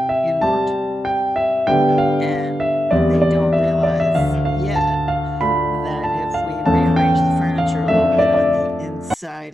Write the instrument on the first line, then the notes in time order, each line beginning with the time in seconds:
grand piano
Already playing: C3
0.09 E5
0.41 G3 C4 G4 A5
1.05 G5
1.36 E5
1.67 D3 G3 B3 G4 G5
1.98 F5
2.60 E5
2.91 E2 G3 C4 G4 D5
3.22 D5
3.53 E5
3.83 D5
4.00 E5
4.15 D2 F5
4.45 F5
4.75 A5
5.08 F5
5.41 A3 D4 F4 B5
6.04 A5
6.34 F5
6.65 E2 A3 C#4 A4 A5
6.96 G5
7.58 F5
7.88 F2 A3 D4 A4 E5
8.18 D5
8.34 D5
9.10 A2 F#5